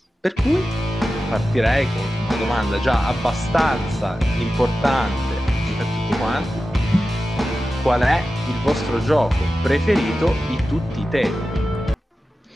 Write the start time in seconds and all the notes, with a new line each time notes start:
0.37 A1 A2, kick, open hi-hat
0.71 open hi-hat
1.01 G1 G2, snare, open hi-hat
1.34 A1 A2, open hi-hat
1.66 A1 A2, kick, open hi-hat
1.98 open hi-hat
2.29 C2 C3, snare, open hi-hat
2.62 open hi-hat
2.93 A1 A2, kick, open hi-hat
3.26 open hi-hat
3.57 G1 G2, snare, open hi-hat
3.89 A1 A2, open hi-hat
4.21 A1 A2, kick, open hi-hat
4.54 open hi-hat
4.83 C2 C3, snare, open hi-hat
5.17 open hi-hat
5.47 A1 A2, kick, open hi-hat
5.81 open hi-hat
6.11 G1 G2, snare, open hi-hat
6.43 A1 A2, open hi-hat
6.75 A1 A2, kick, open hi-hat
7.09 open hi-hat
7.37 C2 C3, snare, open hi-hat
7.71 open hi-hat
8.03 A1 A2, kick, open hi-hat
8.36 open hi-hat
8.65 G1 G2, snare, open hi-hat
8.97 A1 A2
9.01 open hi-hat
9.31 E2 E3, kick, open hi-hat
9.64 open hi-hat
9.94 D#2 D#3, snare, open hi-hat
10.26 D2 D3, kick, open hi-hat
10.59 A1 A2 E3, kick, open hi-hat
10.90 A1 A2 E3
11.22 A1 A2 F#3, snare, open hi-hat
11.26 A4
11.55 A1 A2 F#3, kick
11.88 A1 A2 E3 C#5, kick, open hi-hat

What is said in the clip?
per cui partirei con una domanda già abbastanza importante per tutti quanti. Qual è il vostro gioco preferito di tutti i tempi?